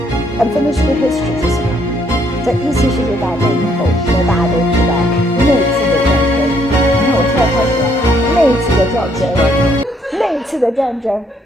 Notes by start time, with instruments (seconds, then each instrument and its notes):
Already playing: string section C#4 F4 G#4 F5, french horn section A#4, violin section A#5
0.09 tuba A#1, double bass section A#1, cello section G#3, viola section C#4 G#4, french horn section G#4, violin section F5 G#5, taiko
0.31 tuba A#1, double bass section A#1, viola section C#4 G#4, violin section C#5 F5
0.52 tuba A#1, double bass section A#1, viola section C#4 G#4, violin section G#4 C#5
0.75 tuba A#1, double bass section A#1, cello section D#3, viola section C#4 G#4, french horn section D#4, violin section D#5 F5 G#5, taiko
1.20 tuba A#1, double bass section A#1, viola section C#4 G#4, violin section G#4 C#5
1.41 tuba A#1, double bass section A#1, cello section F3, viola section C4 G#4, string section C4, french horn section F4, violin section F5 C6, taiko
1.64 tuba A#1, double bass section A#1, viola section C4 G#4, violin section C5 G#5, taiko low-mid
1.85 tuba A#1, double bass section A#1, viola section C4 G#4, violin section G#4 F5
2.08 tuba A#1, double bass section A#1, cello section F3, viola section C4 G#4, french horn section F4, violin section F5 C6, taiko
2.30 tuba A#1, double bass section A#1, viola section C4 G#4, violin section C5 G#5
2.53 taiko low-mid
2.74 tuba A#1, double bass section A#1, cello section C3, french horn section C4, viola section C4 G#4, violin section C5 F5 C6, taiko
2.95 tuba A#1, double bass section A#1, viola section C4 G#4, violin section C5 G#5
3.18 tuba A#1, double bass section A#1, viola section C4 G#4, violin section G#4 F5
3.39 tuba A#1, double bass section A#1, cello section F3, viola section C4 G#4, french horn section F4, violin section F5 C6, taiko low-mid
3.63 taiko high
3.84 tuba A#1, double bass section A#1, viola section C4 G#4, violin section G#4 F5, taiko low
4.06 tuba A#1, double bass section A#1, cello section F3, string section A#3 A#4 F5, viola section C#4 A#4, french horn section F4, violin section F5 A#5, taiko
4.28 double bass section A#1, tuba A#1, viola section C#4 A#4, violin section C#5 F5, taiko low-mid
4.50 double bass section A#1, tuba A#1, viola section C#4 A#4, violin section A#4 C#5
4.73 tuba A#1, double bass section A#1, viola section C#4 A#4, violin section F5 A#5, taiko
4.94 tuba A#1, double bass section A#1, viola section C#4 A#4, violin section C#5 F5
5.18 taiko low-mid
5.38 double bass section A#1, tuba A#1, cello section C#4, viola section C#4 A#4, french horn section C#5, violin section F5 A#5 C#6, taiko
5.60 tuba A#1, double bass section A#1, viola section C#4 A#4, violin section C#5 F5
5.83 tuba A#1, double bass section A#1, viola section C#4 A#4, violin section A#4 C#5
6.04 tuba A#1, double bass section A#1, viola section C#4 A#4, violin section F5 A#5, taiko
6.49 tuba A#1, double bass section A#1, viola section C#4 A#4, violin section A#4 C#5
6.70 double bass section A#1, tuba A#1, viola section C#4 A#4, cello section C#4, french horn section C#5, string section F#5, violin section F#5 A#5 C#6, taiko
6.93 tuba A#1, double bass section A#1, viola section C#4 A#4, violin section C#5 F#5, taiko low-mid
7.15 tuba A#1, double bass section A#1, viola section C#4 A#4, violin section A#4 C#5
7.36 double bass section A#1, tuba A#1, cello section C4, viola section C#4 A#4, french horn section C5, violin section F#5 A#5 C6, taiko
7.58 tuba A#1, double bass section A#1, viola section C#4 A#4, violin section C#5 F#5
7.82 taiko low-mid
8.03 tuba A#1, double bass section A#1, cello section A#3, viola section C#4 A#4, french horn section A#4, violin section F#5 A#5, taiko
8.25 tuba A#1, double bass section A#1, viola section C#4 A#4, violin section C#5 F#5
8.46 tuba A#1, double bass section A#1, viola section C#4 A#4, violin section A#4 C#5
8.68 tuba A#1, double bass section A#1, cello section F#3, viola section C#4 A#4, french horn section F#4, violin section F#5 A#5, taiko
9.12 tuba A#1, double bass section A#1, viola section C#4 A#4, violin section A#4 C#5
9.34 double bass section A#1, tuba A#1, string section G#3 C#4 C#5 F5, cello section C#4, viola section C#4 G#4, french horn section C#5, violin section F5 C#6, taiko
9.57 tuba A#1, double bass section A#1, viola section C#4 G#4, violin section C#5 G#5, taiko low-mid
9.79 tuba A#1, double bass section A#1, viola section C#4 G#4